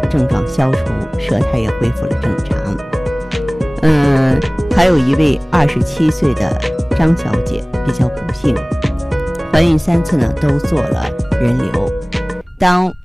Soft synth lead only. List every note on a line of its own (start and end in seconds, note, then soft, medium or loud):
0.19 0.29 C#5 medium
0.31 0.54 B4 loud
0.74 0.84 C#5 medium
1.14 1.26 B4 medium
1.41 1.54 C#5 medium
1.69 1.81 B4 medium
1.96 2.09 C#5 medium
2.24 2.37 B4 medium
2.51 2.64 C#5 loud
2.94 3.17 B4 medium
3.34 3.57 A#4 medium
3.61 3.74 G#4 medium
4.04 4.14 G#4 medium
4.32 4.42 A#4 medium
4.59 4.70 G#4 medium
4.72 4.95 B4 loud
5.14 5.25 C#5 medium
5.54 5.67 B4 medium
5.82 5.94 C#5 medium
6.09 6.22 B4 medium
6.37 6.49 C#5 medium
6.64 6.77 B4 medium
6.92 7.04 C#5 loud
7.35 7.58 B4 medium
7.74 7.98 B4 medium
8.02 8.15 C#5 medium
8.45 8.55 B4 medium
8.72 8.82 D#5 medium
9.00 9.10 C#5 medium
9.12 9.35 B4 loud
9.55 9.65 C#5 medium
9.95 10.07 B4 medium
10.22 10.35 C#5 medium
10.50 10.62 B4 medium
10.77 10.90 C#5 medium
11.05 11.17 B4 medium
11.32 11.45 C#5 loud
11.75 11.98 B4 medium
12.15 12.38 B4 medium